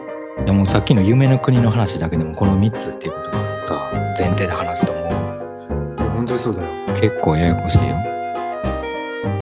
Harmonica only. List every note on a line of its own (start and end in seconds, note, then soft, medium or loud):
3.08 3.98 D#5 loud
3.97 4.23 F5 medium
4.27 4.53 D#5 medium
4.57 4.83 F5 loud
4.85 5.41 D5 medium
6.62 6.93 G4 medium
6.91 7.22 B4 medium
7.20 8.55 F5 medium
8.53 8.81 D#5 medium
8.83 9.28 A#4 loud
9.27 9.41 G4 medium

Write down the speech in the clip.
いやもうさっきの夢の国の話だけでもこの3つっていうことがさ、前提で話すとも う、いや、本当にそうだよ。結構ややこしいよ。